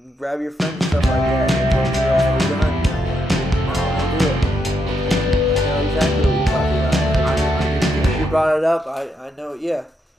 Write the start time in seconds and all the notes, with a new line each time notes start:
0.60 snare
0.81 snare
0.92 mid tom
1.02 C2 C3 G3 C4 E4 G4, kick, closed hi-hat
1.25 C2 G3 C4 E4 G4
1.48 C2 G3 C4 E4 G4, snare, closed hi-hat
1.70 C2 G3 C4 E4 G4, kick
1.84 snare
1.93 C2 C3 G3 C4 E4 G4, closed hi-hat
2.15 C2 G3 C4 E4 G4, snare
2.37 G2 C4, snare, closed hi-hat
2.60 E2 E4, kick
2.82 F1 F2 F3 C4 F4 A4, kick, closed hi-hat
3.06 A3 C4 F4 A4
3.28 F1 F3 C4, snare, closed hi-hat
3.32 F4 A4
3.51 A3 C4 F4 A4, kick
3.73 F1 F3 C4 F4 A4, closed hi-hat
3.96 F1 A3 F4 A4, snare
4.00 C4
4.18 F1 C4, snare, closed hi-hat
4.42 G1 G2 D3 G3 B3 D4 B4, kick
4.64 G1 G2, closed hi-hat
4.87 G1 G3 B3 D4 B4
5.09 G1 G3 B3 D4 B4, snare, closed hi-hat
5.32 G1 B3, kick
5.55 G1 G2 D3 G3 B3 D4 G4 B4, closed hi-hat
5.76 G1 G3 B3 D4 B4
6.00 D2 D4, snare, closed hi-hat
6.23 C#2 G4, kick
6.45 D2 D3 A3 D4 F#4 A4, kick, closed hi-hat
6.68 A3 D4 F#4 A4
6.89 D2 A3 D4, snare, closed hi-hat
6.94 D4 F#4 A4
7.14 A3 D4 F#4 A4, kick
7.26 snare
7.35 D2 D3 A3 D4 F#4 A4, closed hi-hat
7.58 D2 A3 D4 F#4 A4, snare
7.80 D2 D4, snare, closed hi-hat
8.02 G1 G2 D3 G3 B3 D4 G4 B4, kick, crash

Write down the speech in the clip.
grab your friend and stuff like that, and, And I told you I had a gun me- and I wanted to. I Oh, wanted okay. to do it. Okay. I know exactly what you're talking okay. about. I, I, did, I just didn't when you brought it up, I I know. Yeah.